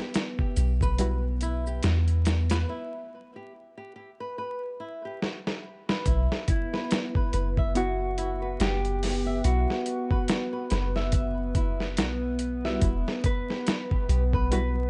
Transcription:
Already playing: B3 G4 B4
0.14 snare, closed hi-hat, maracas
0.39 G4, kick
0.56 B1 G4, closed hi-hat, maracas
0.81 B4, kick, maracas
0.98 G3 E4 F#4 B4, closed hi-hat, maracas
1.41 E4, closed hi-hat, maracas
1.67 G4, maracas
1.83 E2 F#4, snare, closed hi-hat, maracas
2.08 closed hi-hat
2.25 snare, closed hi-hat, maracas
2.50 B4, snare, closed hi-hat, maracas
2.69 E4
3.36 G4
3.77 G4
3.96 G4
4.20 B4
4.38 B4
4.80 E4
5.05 G4
5.22 F#4, snare
5.47 snare
5.89 B4, snare
6.05 B1 B3 E4 B4, kick, closed hi-hat
6.32 snare
6.48 E4, kick, closed hi-hat
6.73 B4, snare
6.91 snare, closed hi-hat
7.15 B4, kick
7.33 F#1 B4, closed hi-hat
7.57 E5, kick
7.75 B3 E4 F#4 E5, closed hi-hat
8.18 E4, closed hi-hat
8.42 B4
8.60 F#1 F#4 G4, snare, closed hi-hat
8.85 closed hi-hat
9.03 snare, open hi-hat
9.26 E5
9.44 B1 E4 F#4, closed hi-hat
9.70 snare
9.86 closed hi-hat
10.11 B4, kick
10.28 snare, closed hi-hat
10.53 B4
10.70 F#1 B4, snare, closed hi-hat
10.96 E5, snare
11.12 E5, kick, closed hi-hat
11.55 E4, kick, closed hi-hat
11.80 B4, snare
11.97 B1 F#4, snare, closed hi-hat
12.39 closed hi-hat
12.65 G3 E4 F#4 E5, snare
12.81 E1 E4, kick, closed hi-hat
13.08 snare
13.24 B4, kick, closed hi-hat
13.50 G4, snare
13.67 snare, closed hi-hat
13.91 G4, kick
14.09 B1 G4, closed hi-hat
14.33 B4, kick
14.51 G3 E4 F#4 B4, closed hi-hat

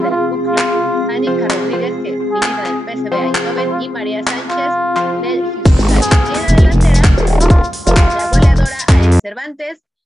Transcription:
Already playing: C4 F4 G#4
0.02 F4
0.12 F4
0.48 F4
0.58 clap
1.27 F3 C4 F4 C5
1.50 clap
1.73 F3 C4 F4 C5
2.33 G#4
2.43 clap
2.66 clap
3.12 F3 C4 F4 C5
3.35 clap
3.58 F3 C4 F4 C5
3.71 F4
4.27 clap
4.50 F4, clap
4.73 swell
4.96 F3 C4 F4 C5, clap
5.65 F1, kick, closed hi-hat, crash, downlifter, shaker
5.79 G#1, shaker
5.89 open hi-hat
6.02 G#4, closed hi-hat, shaker
6.12 kick, clap, closed hi-hat, shaker
6.25 shaker
6.35 clap, open hi-hat
6.48 F1, closed hi-hat, shaker
6.58 F1, kick, closed hi-hat, shaker
6.71 F1, shaker
6.81 open hi-hat
6.94 closed hi-hat, shaker
7.04 kick, clap, closed hi-hat, shaker
7.17 D#1, shaker
7.27 open hi-hat
7.41 F4, closed hi-hat, shaker
7.50 F4, kick, closed hi-hat, shaker
7.64 shaker
7.73 open hi-hat
7.87 F1 F4, closed hi-hat, shaker
7.96 kick, clap, closed hi-hat, shaker
8.10 shaker
8.19 open hi-hat
8.33 F1, closed hi-hat, shaker
8.42 F1, kick, closed hi-hat, shaker
8.56 shaker
8.66 open hi-hat
8.79 closed hi-hat, shaker
8.89 F2, kick, clap, closed hi-hat, shaker
9.03 shaker
9.12 open hi-hat

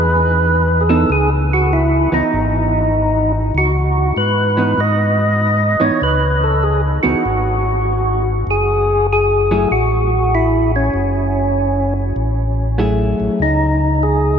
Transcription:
Already playing: E2 B4
0.81 G#4
0.89 E3 B3 D#4 A4
1.10 C#2 G#4
1.53 F#4
1.73 E4
2.12 C#2 E3 B3 D#4
2.33 G#1
3.55 C#2 F#4
4.17 G#2 B4
4.57 E3 B3 D#4
4.78 G#2 D#5
5.80 G#2 E3 B3 D#4 C#5
6.02 C#2 B4
6.43 A4
6.63 G#4
7.03 C#2 E3 B3 D#4 F#4
7.25 G#1
8.47 F#1 G#4
9.13 G#4
9.51 F#3 A3 E4 G#4
9.71 A1 F#4
10.35 E4
10.76 C#4
10.94 F#1
12.16 A1
12.78 F#3 A3 E4 G#4
13.20 A1
13.39 C#2 D#4
14.03 G#4

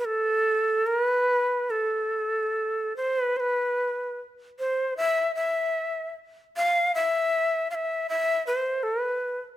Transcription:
0.05 A4
0.87 A#4
1.02 B4
1.70 A4
2.97 C5
3.20 B4
3.37 B4 C5
4.59 C5
4.97 E5
5.35 E5
6.56 F5
6.95 E5
7.71 F5
7.75 E5
8.09 E5
8.47 C5
8.83 A4
9.00 B4

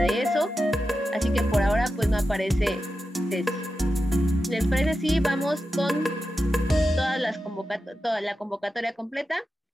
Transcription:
Already playing: G#3 A#3 C#4 F4
0.09 cross-stick, shaker
0.25 F5, shaker
0.41 shaker
0.57 G#3 A#3 C#4 F4 D#5, closed hi-hat, shaker
0.73 kick, cross-stick, shaker
0.89 C#5, cross-stick, shaker
1.06 shaker
1.21 C#2 G#3 A#3 C#4 F4, closed hi-hat, shaker
1.38 cross-stick, shaker
1.53 F#1 F#3 A#3 C#4 F4, kick, shaker
1.70 shaker
1.86 closed hi-hat, shaker
2.02 F1 F#3 A#3 C#4 F4, kick, shaker
2.19 shaker
2.34 shaker
2.50 F1 F#3 A#3 C#4 F4, kick, closed hi-hat, shaker
2.67 cross-stick, shaker
2.83 shaker
2.99 shaker
3.15 F#3 A#3 C#4 F4, closed hi-hat, shaker
3.31 shaker
3.47 cross-stick, shaker
3.64 shaker
3.79 G#1 F#3 A#3 C#4 F4, closed hi-hat, shaker
3.96 shaker
4.12 C#2 F3 G#3 C#4 F4, shaker
4.28 shaker
4.45 closed hi-hat, shaker
4.60 B1 F3 G#3 C#4 F4, shaker
4.77 shaker
4.92 shaker
5.08 A#1 F3 G#3 C#4 F4, closed hi-hat, shaker
5.25 cross-stick, shaker
5.41 shaker
5.57 shaker
5.73 F3 G#3 C#4 F4, closed hi-hat, shaker
5.89 cross-stick, shaker
6.05 cross-stick, shaker
6.22 shaker
6.38 A#1 F3 G#3 C#4 F4, closed hi-hat, shaker
6.54 cross-stick, shaker
6.70 D#2 F#3 A#3 C#4 D#4 D#5, kick, crash

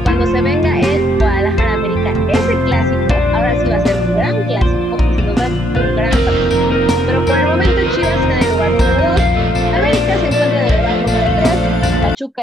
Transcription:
Already playing: F3 C#4 F4
0.06 F1 C3 G3 A3 F4 C5, kick, floor tom
0.44 F1 F4
0.63 G4, floor tom
0.82 F1 C4 G4, snare
1.20 F2 G4, kick
1.58 A4 C5, kick, floor tom
1.95 F1 G4
2.15 floor tom
2.33 F1 C4 C5, snare
2.71 F1 G4, floor tom
3.09 A#1 D3 A#3 C4 D4 C5 D5, kick, floor tom
3.47 A#1 F4
3.66 floor tom
3.85 A#1 D4, snare
4.23 A#2 F4
4.61 C5, kick, floor tom
4.99 A#1 D#4, kick
5.18 F4, floor tom
5.37 A#1 D4, snare
5.75 A#1 F4 C5, floor tom
6.11 F1 F2 C3 D#3 C4 F4 A#4 C5 D#5, kick, floor tom, crash, tambourine
6.17 A#3 D#4
6.32 D#4
6.51 F1 A#4, tambourine
6.70 D#4 A#4
6.89 F1 A#4, snare, tambourine
7.09 C4
7.27 F2 A#4 C5, tambourine
7.46 D#4
7.63 F2 C3 D#3 C4, kick, floor tom
7.68 A#3 D#4 A#4
7.84 D#4 C5
8.02 F1 A#4, tambourine
8.22 D#4, floor tom
8.41 F1 A#4, snare, tambourine
8.60 C4
8.79 F1 A#4 C5, kick, floor tom, tambourine
8.98 D#4, floor tom
9.16 A#1 A#2 F3 A3 D4 A4 F5, kick, floor tom, tambourine
9.36 A3
9.55 A#1 D4, tambourine
9.75 A3 D5
9.91 A#1 A#2 F3 A3 D4, snare, tambourine
9.96 D4
10.13 F3
10.31 A#2 D4 D5, tambourine
10.51 A3
10.67 A#2 F3, kick, floor tom
10.71 A3 D4 F5
10.89 A3
11.07 A#1 D4, tambourine
11.26 A3, floor tom
11.44 A#1 D4, snare, tambourine
11.64 F3
11.82 A#1 D4, floor tom, tambourine
12.02 A3, floor tom

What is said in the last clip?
cuando se venga el Guadalajara América. Ese clásico, ahora sí va a ser un gran clásico y se nos da un gran partido. Pero por el momento Chivas está en el lugar número 2, América se encuentra en el lugar número 3, Pachuca